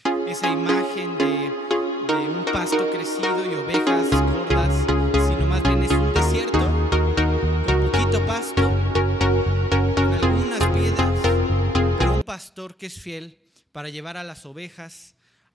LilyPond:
<<
  \new Staff \with { instrumentName = "Synth pluck" } { \time 4/4 \key des \major \tempo 4 = 118 <des' f' aes'>8 r16 <des' f' aes'>8 <des' f' aes'>8. r16 <des' f' aes'>8. r16 <des' f' aes'>8 r16 | <ees' ges' bes'>8 r16 <ees' ges' bes'>8 <ees' ges' bes'>8. r16 <ees' ges' bes'>8. r16 <ees' ges' bes'>16 <des' f' aes'>8 | <des' f' aes'>8 r16 <des' f' aes'>8 r16 <des' f' aes'>8 <des' f' aes'>8. r16 <des' f' aes'>8 <des' f' aes'>8 | <ees' ges' bes'>8 r16 <ees' ges' aes'>8 r16 <ees' ges' bes'>8 <ees' ges' bes'>8. r16 <ees' ges' bes'>8 <des' ges' bes'>8~ |
<des' ges' bes'>8 r16 <des' ges' bes'>8 r16 <des' ges' bes'>8 <des' ges' bes'>8. r16 <des' ges' bes'>8 <des' ges' bes'>8 | <c' f' aes'>8 r16 <c' f' aes'>8 r16 <c' f' aes'>8 <c' f' bes'>8. r16 <c' f' aes'>8 <c' f' aes'>8 | }
  \new Staff \with { instrumentName = "Picked electric bass" } { \clef bass \time 4/4 \key des \major r1 | r1 | des,8 r16 des,16 des,8 des,8 des,8 des,8 c,8 des,8 | ees,8 r16 ees,16 ees,8 ees,8 ees,8 ees,8 des,8 ges,,8~ |
ges,,8 r16 ges,,16 ges,,8 ges,,8 ges,,8 ges,,8 ges,,8 ges,,8 | f,,8 r16 f,,16 f,,8 f,,8 f,,8 ges,,8 f,,8 c,8 | }
>>